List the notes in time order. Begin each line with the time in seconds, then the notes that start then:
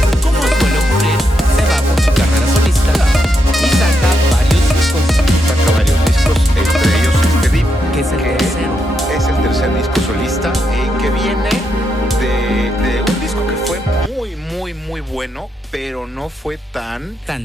Already playing: C4 D#4
0.03 G#1 G#3 G4 G#4 A#4 C5 A#5, cross-stick, closed hi-hat
0.13 D#4, kick
0.22 C4, closed hi-hat
0.32 D#4
0.41 G4 C5, closed hi-hat
0.47 closed hi-hat
0.51 D#4, cross-stick
0.61 G#1 G#3 C4 G#4 A#4 C5 G5, snare, closed hi-hat, crash
0.71 D#4, cross-stick
0.81 G4, closed hi-hat
0.90 G#2 G#3 G4 G#4 A#4 C5 A#5
1.00 C4, closed hi-hat
1.10 G4
1.19 C#2 G#3 G#4 A#4 F5, kick, open hi-hat
1.29 G#4
1.39 C#2 C4 C#4 G#4 C5 D#5 F5 G5, kick, closed hi-hat, crash
1.49 C#4
1.58 C#2 C#4 D#4 G#4 C5 D#5 F5 G5, cross-stick, closed hi-hat
1.68 C#4 A#4
1.78 C4, closed hi-hat
1.88 C#4
1.98 D#5, kick, closed hi-hat
2.02 closed hi-hat
2.07 C#4, cross-stick
2.17 C#2 C4 C#4 G#4 C5 D#5 F5 A#5, snare, closed hi-hat, crash
2.27 C#4
2.36 D#4, closed hi-hat
2.46 C#4
2.56 C#2 C4 C#4 G#4 C5 D#5 F5 G5, closed hi-hat
2.66 C#4, kick
2.75 C#2 C#4 D#4 G#4 C5 D#5 F5 G5, open hi-hat
2.85 C#4
2.95 C#2 C4 C#4 G#4 C5 D#5 F5 G#5, kick, closed hi-hat, crash
3.05 C#4 C#5
3.14 C#2 C#4 D#4 G#4 C5 D#5 F5 A#5, cross-stick, closed hi-hat
3.24 C#4 F5, kick
3.34 C4, closed hi-hat
3.44 C#4
3.53 D#4 D#5, closed hi-hat
3.59 closed hi-hat
3.63 C#4, cross-stick
3.73 C#2 C4 C#4 G#4 C5 D#5 F5 G5, snare, closed hi-hat, crash
3.83 C#4, cross-stick
3.92 D#4, closed hi-hat
4.02 C#2 C#4 G#4 C5 D#5 F5 A#5
4.12 C4, closed hi-hat
4.22 C#4
4.31 D#2 D#4 A#4 C#5 F5 G5, kick, open hi-hat
4.41 C#4
4.51 D#2 A#3 D#4 A#4 C#5 F5 G5, kick, closed hi-hat, crash
4.61 C#4
4.70 D#2 D#4 A#4 C#5 F5 G5, cross-stick, closed hi-hat
4.80 C#4 A#4
4.90 A#3, closed hi-hat
5.00 C#4
5.09 D#5, kick, closed hi-hat
5.14 closed hi-hat
5.19 C#4, cross-stick
5.29 D#2 A#3 D#4 A#4 C#5 F5 C6, snare, closed hi-hat, crash
5.38 C#4
5.48 D#4, closed hi-hat
5.58 C#4
5.67 D#2 A#3 D#4 A#4 C#5 F5 G5, closed hi-hat
5.77 C#4, kick
5.87 D#2 D#4 A#4 C#5 F5 G5, open hi-hat
5.97 C#4
6.07 D#2 D#4 A#4 C#5 F5 A#5, kick, closed hi-hat, crash
6.16 C#4 C#5
6.26 D#2 D#4 A#4 C#5 F5 C6, cross-stick, closed hi-hat
6.36 C#4, kick
6.46 A#3, closed hi-hat
6.55 C#4
6.65 D#4 C#5, closed hi-hat
6.70 closed hi-hat
6.75 C#4, cross-stick
6.84 D#2 A#3 D#4 A#4 C#5 F5 G5, snare, closed hi-hat, crash
6.94 C#4, cross-stick
7.04 D#4, closed hi-hat
7.14 D#2 D#4 A#4 C#5 F5 C6
7.23 F4, snare, closed hi-hat
7.33 C#4, high tom
7.43 D#2 A#3 A#4 C#5 F5 G5, kick, open hi-hat
7.53 D#4, mid tom
7.62 C#2 C#3 C#4 D#4 F4 G#4 C5 D#5 F5 G5
7.81 F3 G#3 C4 D#4 G4
8.10 F3 G#3 C4 D#4 G4
8.39 F3 G#3 C4 D#4 G4, snare
8.59 F3 G#3 C4 D#4 G4
8.88 F3 G#3 C4 D#4 G4
8.99 open hi-hat
9.18 C#2
9.37 F3 G#3 C4 D#4 G4
9.66 F3 G#3 C4 D#4 G4
9.95 F3 G#3 C4 D#4 G4, snare
10.15 F3 G#3 C4 D#4 G4
10.44 F3 G#3 C4 D#4 G4
10.55 G#1 G#3 G#4 A#4 C5 G5, open hi-hat
10.93 G#3 A#3 C4 D#4 G4
11.22 G#3 A#3 C4 D#4 G4
11.51 G#3 A#3 C4 D#4 G4, snare
11.71 G#3 A#3 C4 D#4 G4
12.00 G#3 A#3 C4 D#4 G4
12.10 G#1, open hi-hat
12.49 G#3 A#3 C4 D#4 G4
12.78 G#3 A#3 C4 D#4 G4
13.07 G#3 A#3 C4 D#4 G4, snare
13.46 G#3 A#3 C4 D#4 G#4
13.67 open hi-hat
13.86 C#2 C#3 C#4 D#4 F4 G#4 C5 D#5 F5 G5